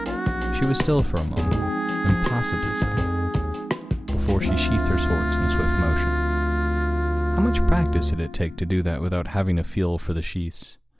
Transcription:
Already playing: tine electric piano F#3 A#3 C#4 D#4 F5
0.06 analog synth bass A#1, muted trumpet F#4, closed hi-hat
0.26 analog synth bass A#1, kick, closed hi-hat
0.42 closed hi-hat
0.62 closed hi-hat
0.79 analog synth bass F1, cross-stick, closed hi-hat
0.99 kick, closed hi-hat
1.17 closed hi-hat
1.36 analog synth bass E2, muted trumpet G#4, cross-stick, closed hi-hat
1.51 analog synth bass F2, tine electric piano F3 G#3 C4 D#4, kick, closed hi-hat
1.56 tine electric piano F#4
1.62 tine electric piano G5
1.89 analog synth bass F3, closed hi-hat
2.08 analog synth bass F3, kick, cross-stick, closed hi-hat
2.24 cross-stick, closed hi-hat
2.46 closed hi-hat
2.62 analog synth bass G#2, closed hi-hat
2.82 analog synth bass G#2, kick, closed hi-hat
2.97 analog synth bass F2, kick, closed hi-hat
3.34 analog synth bass D#2, kick, closed hi-hat
3.54 closed hi-hat
3.71 cross-stick, closed hi-hat
3.91 kick, closed hi-hat
4.08 analog synth bass C#2, closed hi-hat
4.28 cross-stick, closed hi-hat
4.40 tine electric piano F3 A3, muted trumpet F4
4.45 analog synth bass D2, tine electric piano C4 D4
4.49 tine electric piano E5

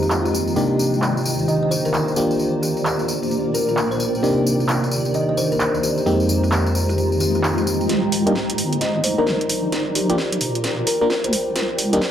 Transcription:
Already playing: fm electric piano F2 G#3 A#3 C4 D#4 G4, ambient pad G#3 F4 D#5 G5 A#5
0.02 kalimba G4, closed hi-hat, tambourine
0.10 clap, tambourine
0.25 kalimba G4, closed hi-hat, tambourine
0.33 kalimba G4, tambourine
0.47 tambourine
0.56 fm electric piano C3 A#3 D4 D#4 G4, ambient pad D#3, closed hi-hat, tambourine
0.65 ambient pad C5
0.79 tambourine
0.94 closed hi-hat, tambourine
1.02 clap, tambourine
1.17 closed hi-hat, tambourine
1.22 ambient pad D5, tambourine
1.39 closed hi-hat, tambourine
1.48 kalimba D#5, closed hi-hat, tambourine
1.63 kalimba D#5
1.71 kalimba C5, tambourine
1.85 kalimba A#4, tambourine
1.94 clap, tambourine
2.08 closed hi-hat, tambourine
2.16 fm electric piano A#3 D4 F4 G4, ambient pad A#3, tambourine
2.26 ambient pad F4
2.31 tambourine
2.39 closed hi-hat, tambourine
2.62 kalimba G4, ambient pad A#4, tambourine
2.77 closed hi-hat, tambourine
2.85 clap, tambourine
2.99 closed hi-hat, tambourine
3.05 ambient pad G5, tambourine
3.23 closed hi-hat, tambourine
3.31 closed hi-hat, tambourine
3.54 kalimba A#4, tambourine
3.69 kalimba A#4, tambourine
3.77 clap, tambourine
3.91 kalimba C5, closed hi-hat, tambourine
4.00 kalimba C5, tambourine
4.15 tambourine
4.23 fm electric piano C3 A#3 D4 D#4 G4, ambient pad D#3, closed hi-hat, tambourine
4.46 ambient pad C5, tambourine
4.60 closed hi-hat, tambourine
4.69 clap, tambourine
4.83 closed hi-hat, tambourine
4.91 tambourine
5.05 ambient pad A#5, closed hi-hat, tambourine
5.14 kalimba D#5, closed hi-hat, tambourine
5.29 kalimba D#5
5.37 kalimba C5, tambourine
5.52 kalimba A#4, tambourine
5.60 clap, tambourine
5.74 closed hi-hat, tambourine
5.83 kalimba G4, tambourine
5.98 kalimba G4, tambourine
6.06 fm electric piano F2 G#3 A#3 C4 D#4 G4, ambient pad F4, closed hi-hat, tambourine
6.20 tambourine
6.28 ambient pad G#3, tambourine
6.43 kalimba G4, closed hi-hat, tambourine
6.52 clap, tambourine
6.61 ambient pad D#5
6.66 closed hi-hat, tambourine
6.75 tambourine
6.89 kalimba G4, ambient pad G5, closed hi-hat, tambourine
6.98 closed hi-hat, tambourine
7.12 tambourine
7.20 kalimba G4, tambourine
7.35 kalimba G4, closed hi-hat, tambourine
7.44 clap, tambourine
7.58 kalimba G4, closed hi-hat, tambourine
7.67 kalimba G4, tambourine
7.81 closed hi-hat, tambourine
7.89 wobble bass C2, ambient pad D#4, snare, closed hi-hat
8.00 ambient pad C5
8.12 wobble bass C2, open hi-hat
8.26 fm electric piano A#3 D4 D#4 G4, closed hi-hat
8.33 ambient pad D5, snare
8.50 closed hi-hat
8.58 wobble bass G1, open hi-hat
8.73 closed hi-hat
8.81 kalimba D#5, snare, closed hi-hat
8.96 kalimba D#5
9.04 wobble bass C2, kalimba C5, open hi-hat
9.18 fm electric piano A#3 D4 D#4 A#4, kalimba A#4
9.26 wobble bass A#1, snare
9.41 closed hi-hat
9.49 wobble bass A#1, ambient pad F4, open hi-hat
9.56 ambient pad A#4
9.72 snare, closed hi-hat
9.95 wobble bass A#1, kalimba G4, open hi-hat
10.10 fm electric piano A#3 D4 F4 G4, closed hi-hat
10.18 snare
10.32 closed hi-hat
10.41 wobble bass A#2, ambient pad G5, open hi-hat
10.55 closed hi-hat
10.64 snare, closed hi-hat
10.87 kalimba A#4, open hi-hat
11.01 fm electric piano A#3 D4 F4 A#4, kalimba A#4
11.10 snare
11.24 wobble bass D2, kalimba C5, closed hi-hat
11.33 kalimba C5, open hi-hat
11.47 wobble bass A#1
11.55 wobble bass C2, ambient pad D#4, snare, closed hi-hat
11.75 wobble bass C2, ambient pad C5 A#5, open hi-hat
11.93 fm electric piano A#3 D4 D#4 G4, closed hi-hat
12.01 snare

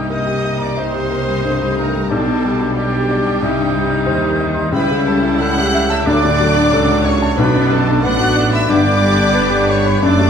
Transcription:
Already playing: grand piano C2 G2 G3 D#4, double bass section C2, cello section C3, viola section A#3 D#4, clarinet G4, violin section G4 G5, flute G6
0.09 viola section A#3 D#4, grand piano A#4, oboe D#5, violin section D#5 D#6, clarinet D#5
0.13 flute G6
0.26 grand piano G4
0.44 grand piano D#5
0.59 clarinet D5, grand piano A#5
0.63 violin section D5 D6
0.74 grand piano D#5, violin section D6, flute G6
0.78 french horn section G3 D#4, viola section A#3 D#4, clarinet C5, violin section C5 C6, oboe D#5
0.94 grand piano G4
1.11 grand piano A#4
1.28 grand piano G3
1.44 grand piano G2, viola section A3
1.62 grand piano G3
1.79 grand piano G2, violin section A#4 A#5, clarinet A#4
1.95 grand piano G3
2.09 double bass section B1, grand piano B1, cello section B2, french horn section G3 D4, viola section D4, violin section A4 A5, clarinet A4, oboe D5, flute G6
2.13 viola section G3
2.28 grand piano B2
2.44 grand piano G3
2.60 grand piano D4
2.75 viola section G3 D4, violin section G4 G5, clarinet G4, grand piano D5, oboe D5, flute G6
2.94 grand piano G4
3.11 grand piano D5
3.26 grand piano D6
3.41 grand piano C2, double bass section C2, cello section C3, french horn section G3 D#4, viola section G3 D#4, oboe D#5, flute G6
3.58 grand piano G2
3.75 grand piano G3
3.91 grand piano D#4
4.06 double bass section D#2, cello section D#3, grand piano C5
4.24 grand piano G4
4.40 grand piano D#5
4.54 grand piano C6
4.72 grand piano C#2, double bass section C#2, cello section C#3, viola section G3 E4, french horn section G3 E4, oboe E5, violin section B5, flute G6
4.76 violin section B4, clarinet B4
4.91 grand piano C#3
5.07 grand piano G3, violin section A4 A5, clarinet A4
5.22 grand piano E4
5.40 grand piano A4, violin section F#5 F#6, clarinet F#5
5.58 grand piano G4
5.74 grand piano E5
5.90 clarinet E5, violin section E5 E6, grand piano A5
6.05 double bass section D2, grand piano D2, cello section D3, viola section F#3 D4, french horn section F#3 D4, oboe D5, violin section D5 D6, clarinet D5, flute F#6
6.25 grand piano A2
6.39 grand piano F#3
6.55 grand piano D4
6.71 double bass section C#2, cello section C#3, grand piano A4
6.89 grand piano F#4
7.05 violin section C#5 C#6, clarinet C#5, grand piano D5
7.22 grand piano A5
7.37 grand piano B1, double bass section B1, cello section B2, french horn section F#3 D4, viola section B3 D4, violin section B4 B5, clarinet B4, oboe D5, flute F#6
7.55 grand piano F#2
7.70 grand piano F#3, violin section A4 A5, clarinet A4
7.88 grand piano D4
8.02 double bass section A1, cello section A2, viola section B3 D4, grand piano B4, oboe D5, violin section F#5 F#6, clarinet F#5, flute F#6
8.20 grand piano F#4
8.36 grand piano D5
8.53 violin section E5 E6, clarinet E5, grand piano B5
8.69 double bass section G1, grand piano G2, cello section G2, viola section B3 D4, french horn section B3 D4, oboe B4, clarinet D5, violin section D5 D6, flute G6
8.84 grand piano D3
9.01 grand piano G3
9.18 grand piano D4
9.33 grand piano B4
9.50 grand piano G4
9.67 clarinet C#5, violin section C#5 C#6, grand piano D5
9.86 grand piano B5
10.02 double bass section F#1, grand piano F#2, cello section F#2, french horn section A3 D4, viola section A3 D4, oboe A4, violin section D5 D6, clarinet D5, flute F#6
10.19 grand piano F#3

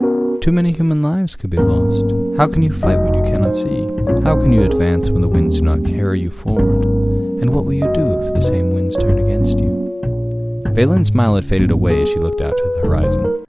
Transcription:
0.01 tine electric piano B3 C#4 F#4 A#4
1.58 upright bass G#1, tine electric piano F#3 A#3 B3 C#4 A#4
2.53 upright bass F#1
2.83 upright bass F1, tine electric piano F#3 A3 D#4 F#4 D#5
3.35 upright bass A1
3.45 tine electric piano D#4 C5
3.98 upright bass A1
4.07 upright bass A#1, tine electric piano G#3 C4 C#4 F4 C#5
4.27 tine electric piano D#4 C5
4.58 tine electric piano C#4 A#4
4.70 tine electric piano C4 G#4
5.03 upright bass G#1
5.32 upright bass D#2, tine electric piano G3 A#3 B3 C#4 G4
5.85 upright bass F2
6.48 upright bass G1
6.57 upright bass G#1, tine electric piano F#3 G#3 B3 C#4 A#4
7.53 upright bass F#1
7.82 tine electric piano F#4 D#5
8.35 upright bass F1
8.45 tine electric piano D#4 B4
8.95 upright bass F#1, tine electric piano F4 C#5
9.09 upright bass G#1
9.40 tine electric piano F#3 A#3 B3 C#4
10.03 upright bass A#1
10.65 upright bass G#1
10.96 upright bass G#2
11.28 upright bass C#2
11.58 upright bass G#1, tine electric piano F#3 A#3 B3 C#4
11.90 tine electric piano G#4
12.52 tine electric piano B4
12.83 upright bass F1, tine electric piano F#3 A3 D#4 A4
13.03 tine electric piano C5
13.24 tine electric piano A#4

